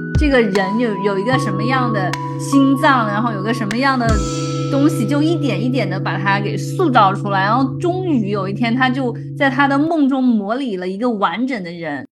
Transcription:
0.00 1.28 E3 medium
0.00 1.29 B3 medium
0.00 1.29 D#4 medium
0.00 1.30 F#4 medium
0.00 1.30 G#4 medium
0.00 0.58 F#6 loud
0.15 kick medium
0.55 1.36 B5 medium
0.55 finger snap loud
1.32 4.05 C#3 medium
1.32 4.05 C#4 medium
1.32 4.06 D#4 medium
1.32 4.07 E4 medium
1.32 2.15 C#6 medium
1.36 4.07 B4 medium
2.13 2.27 B5 medium
2.13 finger snap loud
2.52 4.06 C#6 medium
3.71 finger snap medium
4.06 7.51 C#3 medium
4.06 7.53 C#4 medium
4.06 7.55 E6 medium
4.06 kick medium
4.06 crash medium
4.10 7.55 D#4 medium
4.10 7.57 E4 medium
4.15 7.59 B4 medium

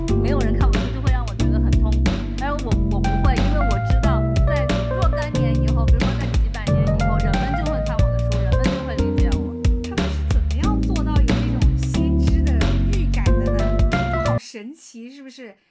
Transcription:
0.08 0.71 G1 loud
0.08 0.55 A3 medium
0.08 0.55 A#3 soft
0.08 0.55 F4 medium
0.08 0.71 G4 medium
0.08 closed hi-hat medium
0.28 closed hi-hat soft
0.41 closed hi-hat medium
0.61 kick medium
0.61 closed hi-hat soft
0.73 1.37 A1 medium
0.73 snare loud
0.73 closed hi-hat medium
1.07 kick medium
1.07 closed hi-hat medium
1.28 closed hi-hat medium
1.39 2.02 C2 loud
1.39 2.67 A#3 medium
1.39 2.68 D4 soft
1.39 2.68 E4 medium
1.39 closed hi-hat loud
1.73 kick loud
1.73 closed hi-hat medium
1.92 closed hi-hat medium
2.05 2.68 G1 medium
2.05 snare loud
2.05 closed hi-hat medium
2.38 closed hi-hat medium
2.59 closed hi-hat medium
2.71 3.35 F1 loud
2.71 3.67 G3 medium
2.71 3.66 A3 soft
2.71 3.67 E4 medium
2.71 kick loud
2.71 closed hi-hat medium
2.91 closed hi-hat soft
3.04 3.61 G5 medium
3.04 snare soft
3.04 closed hi-hat medium
3.25 kick medium
3.25 closed hi-hat soft
3.36 3.69 G1 medium
3.36 snare loud
3.36 closed hi-hat medium
3.61 4.06 F5 medium
3.71 4.02 A1 medium
3.71 closed hi-hat medium
3.90 kick loud
3.90 closed hi-hat medium
4.03 4.66 C2 loud
4.03 4.33 G3 soft
4.03 4.33 A3 soft
4.03 4.34 E4 medium
4.03 4.49 E5 medium
4.03 closed hi-hat medium
4.36 kick loud
4.36 closed hi-hat medium
4.47 4.93 D5 medium
4.56 closed hi-hat medium
4.69 5.32 A#1 medium
4.69 snare loud
4.69 closed hi-hat medium
4.91 5.01 C5 medium
5.02 kick medium
5.02 closed hi-hat medium
5.13 5.23 D5 medium
5.22 closed hi-hat soft
5.33 5.98 C2 loud
5.33 5.81 D#3 soft
5.33 5.81 A#3 soft
5.33 5.81 D4 medium
5.33 5.97 C5 medium
5.33 closed hi-hat medium
5.55 closed hi-hat soft
5.68 closed hi-hat medium
5.88 kick medium
5.88 closed hi-hat soft
6.00 6.33 A#1 loud
6.00 snare loud
6.00 closed hi-hat medium
6.21 snare soft
6.21 closed hi-hat soft
6.34 6.66 G1 medium
6.34 kick medium
6.34 closed hi-hat medium
6.54 closed hi-hat medium
6.67 7.30 F1 loud
6.67 7.96 D3 medium
6.67 7.95 D#3 medium
6.67 7.95 G3 soft
6.67 7.96 A3 medium
6.67 6.88 D5 medium
6.67 closed hi-hat medium
6.87 6.93 D#5 medium
6.87 closed hi-hat soft
7.00 7.35 F5 loud
7.00 closed hi-hat medium
7.20 closed hi-hat medium
7.34 7.96 A1 medium
7.34 7.54 G5 loud
7.34 snare loud
7.34 closed hi-hat loud
7.54 7.60 F5 medium
7.66 7.97 D#5 medium
7.66 closed hi-hat medium
7.86 closed hi-hat soft
7.99 8.62 A#1 loud
7.99 8.54 D5 medium
7.99 kick loud
7.99 closed hi-hat medium
8.19 closed hi-hat soft
8.32 snare soft
8.32 closed hi-hat medium
8.52 9.00 C5 medium
8.52 kick medium
8.52 closed hi-hat medium
8.64 8.97 D2 medium
8.64 snare loud
8.64 closed hi-hat medium
8.97 9.30 F2 medium
8.97 9.44 G3 medium
8.97 9.44 C4 soft
8.97 9.45 D4 medium
8.97 9.94 A#4 medium
8.97 closed hi-hat medium
9.18 kick medium
9.18 closed hi-hat medium
9.31 9.94 E2 medium
9.31 closed hi-hat medium
9.65 kick loud
9.65 closed hi-hat medium
9.84 closed hi-hat medium
9.97 10.60 D2 medium
9.97 snare loud
9.97 closed hi-hat loud
10.31 kick medium
10.31 closed hi-hat medium
10.51 closed hi-hat soft
10.62 11.26 A1 loud
10.62 11.90 G3 medium
10.62 11.91 C4 medium
10.62 11.91 D#4 medium
10.62 closed hi-hat medium
10.83 closed hi-hat soft
10.96 closed hi-hat medium
11.16 kick medium
11.16 closed hi-hat medium
11.28 11.60 A#1 medium
11.28 snare loud
11.28 closed hi-hat medium
11.62 11.93 C2 medium
11.62 kick medium
11.62 closed hi-hat medium
11.83 closed hi-hat medium
11.94 12.57 D2 loud
11.94 12.90 F#3 medium
11.94 12.90 C4 medium
11.94 12.91 E4 medium
11.94 closed hi-hat loud
12.27 kick loud
12.27 closed hi-hat medium
12.47 closed hi-hat medium
12.60 13.23 F#1 medium
12.60 snare loud
12.60 closed hi-hat loud
12.93 closed hi-hat medium
13.14 closed hi-hat medium
13.26 13.89 G1 loud
13.26 14.38 A3 soft
13.26 14.38 A#3 soft
13.26 14.38 F4 medium
13.26 13.48 C5 medium
13.26 kick loud
13.26 closed hi-hat medium
13.46 13.61 D5 medium
13.46 closed hi-hat soft
13.59 13.94 E5 medium
13.59 snare soft
13.59 closed hi-hat medium
13.79 kick medium
13.79 closed hi-hat medium
13.91 14.23 C2 medium
13.91 14.13 F5 loud
13.91 snare loud
13.91 closed hi-hat medium
14.14 14.26 E5 loud
14.25 14.38 A#1 loud
14.25 14.38 D5 loud
14.25 closed hi-hat medium

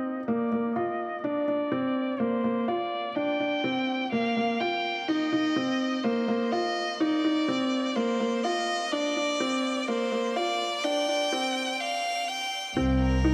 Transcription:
0.00 0.20 C4 medium
0.00 0.29 D#5 medium
0.28 0.48 A#3 medium
0.28 0.75 D5 medium
0.52 0.72 A#3 medium
0.76 1.15 F4 medium
0.76 1.26 D#5 medium
1.24 1.44 D4 medium
1.24 2.21 D5 medium
1.48 1.68 D4 medium
1.72 2.11 C4 medium
2.20 2.40 A#3 medium
2.20 2.70 C5 loud
2.44 2.64 A#3 medium
2.68 3.07 F4 medium
2.68 3.17 D5 medium
3.16 3.36 D4 medium
3.16 4.11 G5 loud
3.40 3.60 D4 medium
3.64 4.03 C4 medium
4.12 4.32 A#3 medium
4.12 4.62 F5 loud
4.37 4.56 A#3 medium
4.60 5.00 F4 medium
4.60 5.09 G5 loud
5.08 5.28 D#4 medium
5.08 6.05 D#5 loud
5.33 5.52 D#4 medium
5.56 5.96 C4 medium
6.04 6.24 A#3 medium
6.04 6.53 C5 medium
6.28 6.48 A#3 medium
6.52 6.92 F4 medium
6.52 7.02 D#5 loud
7.00 7.20 D#4 medium
7.00 7.97 D5 loud
7.24 7.44 D#4 medium
7.48 7.88 C4 medium
7.96 8.16 A#3 medium
7.96 8.45 C5 loud
8.20 8.40 A#3 medium
8.44 8.84 F4 medium
8.44 8.94 D#5 loud
8.92 9.12 D4 medium
8.92 9.90 D5 loud
9.16 9.36 D4 medium
9.40 9.80 C4 medium
9.88 10.08 A#3 medium
9.88 10.38 C5 loud
10.12 10.32 A#3 medium
10.36 10.76 F4 medium
10.36 10.86 D5 loud
10.84 11.04 D4 loud
10.84 11.82 G5 loud
11.08 11.28 D4 medium
11.32 11.72 C4 medium
11.80 12.30 F5 loud
12.28 12.76 G5 medium
12.76 13.34 C2 medium
12.76 13.16 C4 medium
13.00 13.34 A#4 medium
13.24 13.34 D#4 medium

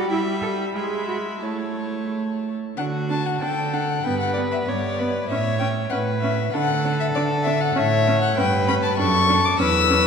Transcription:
0.09 0.76 G3 medium
0.09 0.19 E4 medium
0.09 0.70 E5 medium
0.09 0.71 B5 medium
0.42 0.50 A4 medium
0.74 1.42 G#3 medium
0.74 1.07 G#4 medium
0.74 1.44 E5 medium
0.74 1.40 B5 medium
1.08 1.16 F#4 medium
1.41 2.55 A3 soft
1.41 2.09 E4 medium
1.41 2.57 C#5 medium
1.41 2.53 A5 medium
2.77 3.34 D3 medium
2.77 2.86 D4 medium
2.77 3.43 F#4 medium
2.77 2.85 F#5 medium
3.10 3.18 D4 medium
3.10 3.28 A5 medium
3.26 3.40 F#5 medium
3.41 3.97 D3 medium
3.41 3.50 D4 medium
3.41 4.05 A4 medium
3.41 3.75 G5 loud
3.73 3.81 D4 medium
3.73 4.06 F#5 medium
4.04 4.59 G2 medium
4.04 4.13 B3 medium
4.04 4.70 B4 medium
4.04 4.20 G5 loud
4.20 4.33 F#5 medium
4.34 4.45 B3 medium
4.34 4.40 D5 medium
4.52 4.58 E5 medium
4.67 5.22 G2 medium
4.67 4.75 B3 medium
4.67 5.00 C#5 medium
4.67 5.28 D5 medium
4.99 5.08 B3 medium
4.99 5.29 B4 medium
5.28 5.83 A2 medium
5.28 5.39 C#4 medium
5.28 5.90 C#5 medium
5.28 5.59 E5 medium
5.59 5.69 C#4 medium
5.59 5.67 G5 medium
5.90 6.46 A2 medium
5.90 6.00 C#4 medium
5.90 6.55 B4 medium
5.90 5.98 F#5 medium
6.20 6.32 C#4 medium
6.20 6.52 E5 medium
6.53 7.08 D3 medium
6.53 6.63 D4 medium
6.53 7.77 A4 loud
6.53 6.99 F#5 loud
6.85 6.93 D4 medium
7.00 7.06 E5 medium
7.15 7.69 D3 medium
7.15 7.24 D4 medium
7.15 7.23 D5 loud
7.43 7.54 D4 medium
7.43 7.62 E5 loud
7.61 7.79 F#5 loud
7.75 8.30 A2 medium
7.75 7.83 C#4 medium
7.75 8.39 C#5 loud
7.75 8.21 E5 loud
8.07 8.15 C#4 medium
8.21 8.36 F#5 loud
8.37 8.92 G2 medium
8.37 8.46 C#4 medium
8.37 8.99 B4 loud
8.37 8.67 G5 loud
8.68 8.76 C#4 medium
8.68 8.74 B5 loud
8.83 8.97 A5 loud
8.98 9.53 F#2 loud
8.98 9.07 D4 medium
8.98 9.59 A4 loud
8.98 9.47 C#6 loud
9.29 9.37 D4 medium
9.45 9.59 D6 loud
9.59 10.06 E2 medium
9.59 9.67 C#4 medium
9.59 10.06 B4 loud
9.59 10.06 E6 loud
9.90 9.98 C#4 medium

